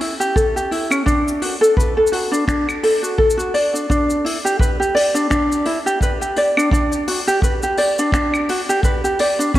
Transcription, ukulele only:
0.01 0.12 E4 medium
0.20 0.35 G4 medium
0.36 0.54 A4 medium
0.56 0.70 G4 medium
0.71 0.90 E4 medium
0.90 1.05 C#4 medium
1.06 1.40 D4 loud
1.42 1.54 F#4 medium
1.61 1.76 A4 medium
1.77 1.95 B4 medium
1.97 2.11 A4 medium
2.12 2.31 F#4 medium
2.32 2.46 D4 medium
2.47 2.66 D4 medium
2.83 3.01 A4 medium
3.03 3.17 F#4 medium
3.18 3.36 A4 medium
3.38 3.52 F#4 medium
3.54 3.73 D5 medium
3.74 3.88 D4 medium
3.90 4.24 D4 loud
4.25 4.36 E4 medium
4.45 4.59 G4 medium
4.60 4.78 B4 medium
4.80 4.94 G4 medium
4.95 5.13 D5 medium
5.15 5.29 D4 medium
5.30 5.64 D4 medium
5.66 5.77 E4 medium
5.86 6.00 G4 medium
6.02 6.20 B4 medium
6.21 6.35 G4 medium
6.37 6.55 D5 medium
6.57 6.71 D4 medium
6.72 7.06 D4 loud
7.08 7.19 F#4 medium
7.28 7.41 G4 medium
7.43 7.61 B4 medium
7.63 7.77 G4 medium
7.78 7.96 D5 medium
7.99 8.13 D4 loud
8.14 8.47 D4 medium
8.49 8.60 F#4 medium
8.69 8.83 G4 loud
8.84 9.02 B4 medium
9.04 9.18 G4 medium
9.20 9.37 D5 medium
9.39 9.54 D4 medium
9.55 9.58 C#4 loud

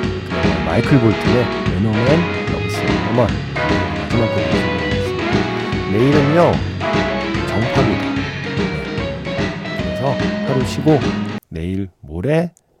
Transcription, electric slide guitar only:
0.00 0.17 F#4 medium
0.75 0.87 A#4 medium
0.89 1.27 G#4 medium
1.29 1.67 F#4 medium
1.96 2.08 A#4 loud
2.09 2.48 G#4 loud
2.50 2.89 G#4 loud
4.13 4.51 C#5 loud
4.54 4.78 B4 loud
4.80 5.05 B4 loud
5.06 5.19 F#4 medium
5.22 5.99 F#4 loud
6.96 7.08 E5 loud
7.10 7.22 C#5 medium
7.24 7.36 E4 medium
7.37 7.49 A4 medium
7.49 7.62 E5 medium
7.64 7.77 C#5 medium
7.78 7.90 E4 medium
7.91 8.17 C#4 loud
8.19 8.26 A4 medium
8.46 8.86 A#4 medium
8.87 9.00 A#4 medium
9.00 9.07 C#5 medium
9.27 9.39 C#5 medium
9.37 9.45 E5 medium
9.65 9.79 E5 loud
9.79 10.57 D#5 medium

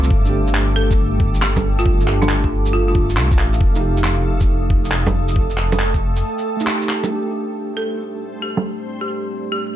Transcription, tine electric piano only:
0.00 0.12 F4 medium
0.21 1.95 A3 medium
0.26 1.97 D4 medium
0.26 1.99 G4 loud
1.97 3.58 A3 medium
1.97 3.60 D4 medium
2.05 3.62 G4 medium
3.72 5.46 A3 medium
3.72 5.48 D#4 medium
3.80 5.50 G4 loud
6.57 7.06 A3 medium
6.57 7.11 D#4 medium
6.65 7.13 G4 medium
7.07 9.75 A3 medium
7.11 9.75 D4 medium
7.15 9.75 G4 medium

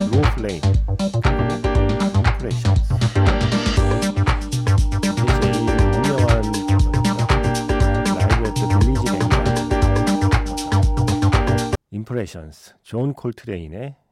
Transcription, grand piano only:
1.25 1.37 A#3 medium
1.25 1.37 D4 medium
1.25 1.37 G4 loud
1.39 1.51 A#3 medium
1.39 1.51 D4 medium
1.39 1.51 G4 loud
1.64 1.74 A#3 loud
1.64 1.74 D4 medium
1.64 1.74 G4 loud
1.75 1.98 A#3 medium
1.75 1.98 D4 medium
1.75 1.98 G4 medium
3.15 3.25 A#3 medium
3.15 3.25 D4 medium
3.15 3.25 G4 medium
3.26 3.42 A#3 medium
3.26 3.42 D4 medium
3.26 3.42 G4 loud
3.52 3.67 A#3 medium
3.52 3.67 D4 medium
3.52 3.67 A#4 medium
3.77 3.99 A#3 medium
3.77 3.99 D4 medium
3.77 3.99 G4 medium
5.28 5.40 A#3 medium
5.28 5.40 D4 medium
5.28 5.40 G4 loud
5.42 5.55 A#3 medium
5.42 5.55 D4 medium
5.42 5.55 G4 loud
5.68 5.77 A#3 loud
5.68 5.77 D4 medium
5.68 5.77 G4 loud
5.79 6.01 A#3 medium
5.79 6.01 D4 medium
5.79 6.01 G4 medium
7.30 7.42 A#3 medium
7.30 7.42 D4 medium
7.30 7.42 G4 loud
7.44 7.56 A#3 medium
7.44 7.56 D4 medium
7.44 7.56 G4 medium
7.69 7.79 A#3 loud
7.69 7.79 D4 medium
7.69 7.79 G4 loud
7.80 8.03 A#3 medium
7.80 8.03 D4 medium
7.80 8.03 G4 loud
9.31 9.44 A#3 medium
9.31 9.44 D4 medium
9.31 9.44 G4 loud
9.46 9.58 A#3 medium
9.46 9.58 D4 medium
9.46 9.58 G4 loud
9.71 9.80 A#3 loud
9.71 9.80 D4 medium
9.71 9.80 G4 loud
9.82 10.04 A#3 medium
9.82 10.04 D4 medium
9.82 10.04 G4 loud
11.33 11.45 A#3 medium
11.33 11.45 D4 medium
11.33 11.45 G4 medium
11.47 11.60 A#3 medium
11.47 11.60 D4 medium
11.47 11.60 G4 medium

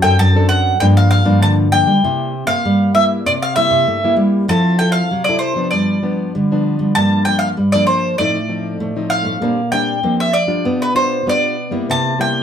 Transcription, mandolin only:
0.02 0.19 G5 medium
0.19 0.48 A5 medium
0.49 0.80 F#5 medium
0.80 0.85 G5 medium
0.97 1.09 F5 medium
1.11 1.40 F5 medium
1.43 1.51 A5 medium
1.72 2.47 G5 medium
2.47 2.94 F5 medium
2.95 3.03 E5 medium
3.26 3.31 D5 medium
3.42 3.55 F5 medium
3.56 4.14 E5 medium
4.49 4.78 A5 loud
4.79 4.92 G5 medium
4.92 5.22 F5 medium
5.24 5.38 D5 medium
5.39 5.69 C5 medium
5.71 6.60 D5 medium
6.95 7.25 A5 medium
7.25 7.38 G5 medium
7.39 7.48 F5 medium
7.72 7.86 D5 medium
7.87 8.16 C5 medium
8.18 9.14 D5 medium
9.10 9.71 F5 medium
9.72 10.15 G5 medium
10.20 10.36 E5 medium
10.33 10.82 D5 medium
10.82 10.95 B4 medium
10.96 11.28 C5 medium
11.29 11.71 D5 medium
11.91 12.20 A5 medium
12.21 12.43 G5 medium

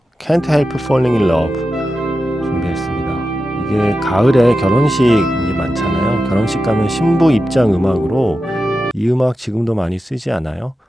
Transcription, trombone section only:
0.32 0.98 E3 medium
0.32 0.98 C4 soft
1.03 1.68 E3 medium
1.03 1.68 C4 medium
1.73 2.36 E3 medium
1.73 2.36 C4 medium
2.39 3.71 E3 medium
2.39 3.71 C4 medium
3.75 4.38 E3 medium
3.75 4.38 C4 medium
4.42 5.05 E3 medium
4.42 5.05 C4 medium
5.09 5.72 E3 medium
5.09 5.72 C4 medium
5.76 6.38 G3 medium
5.76 6.38 C4 medium
6.42 8.25 E3 medium
6.42 8.25 C4 medium
8.42 8.91 D3 medium
8.42 8.91 D4 medium

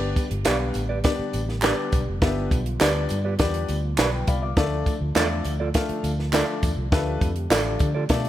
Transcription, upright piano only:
0.00 0.22 B3 medium
0.00 0.22 D4 medium
0.00 0.22 G4 medium
0.00 0.22 B4 medium
0.00 0.22 D5 loud
0.45 0.81 B3 medium
0.45 0.81 D4 medium
0.45 0.81 G4 medium
0.45 0.81 B4 medium
0.45 0.81 F5 medium
1.04 1.39 B3 medium
1.04 1.39 D4 medium
1.04 1.39 G4 medium
1.04 1.39 B4 medium
1.04 1.39 D5 loud
1.63 1.98 B3 loud
1.63 1.98 D4 medium
1.63 1.98 G4 medium
1.63 1.98 B4 medium
1.63 1.98 D5 loud
2.22 2.57 B3 loud
2.22 2.57 D4 medium
2.22 2.57 G4 medium
2.22 2.57 B4 medium
2.22 2.57 E5 loud
2.80 3.15 B3 medium
2.80 3.16 D4 medium
2.80 3.16 G4 medium
2.80 3.16 B4 medium
2.80 3.16 D5 loud
3.39 3.74 B3 medium
3.39 3.74 D4 medium
3.39 3.74 G4 medium
3.39 3.74 B4 medium
3.39 3.74 D5 loud
3.98 4.12 A5 medium
3.98 4.12 B5 medium
4.13 4.27 B4 medium
4.13 4.27 G5 medium
4.28 4.42 D5 medium
4.28 4.41 F5 medium
4.28 4.42 B5 medium
4.42 4.70 F5 medium
4.42 4.70 D6 medium
4.57 4.92 A3 loud
4.57 4.92 D4 medium
4.57 4.92 F4 medium
4.57 4.92 A4 medium
4.57 4.92 D5 loud
5.15 5.50 A3 medium
5.15 5.50 D4 medium
5.15 5.51 F4 medium
5.15 5.51 A4 medium
5.15 5.51 D5 loud
5.75 6.10 A3 loud
5.75 6.09 D4 medium
5.75 6.10 F4 medium
5.75 6.10 A4 medium
5.75 6.10 F5 loud
6.33 6.68 A3 medium
6.33 6.68 D4 medium
6.33 6.68 F4 medium
6.33 6.68 A4 medium
6.33 6.68 D5 loud
6.92 7.27 A3 medium
6.92 7.27 D4 medium
6.92 7.27 F4 medium
6.92 7.27 A4 medium
6.92 7.27 B4 loud
7.50 7.86 A3 medium
7.50 7.86 D4 medium
7.50 7.86 F4 medium
7.50 7.86 A4 medium
7.50 7.86 D5 loud
8.10 8.28 A3 medium
8.10 8.28 D4 medium
8.10 8.28 F4 medium
8.10 8.28 A4 medium
8.10 8.28 D5 loud

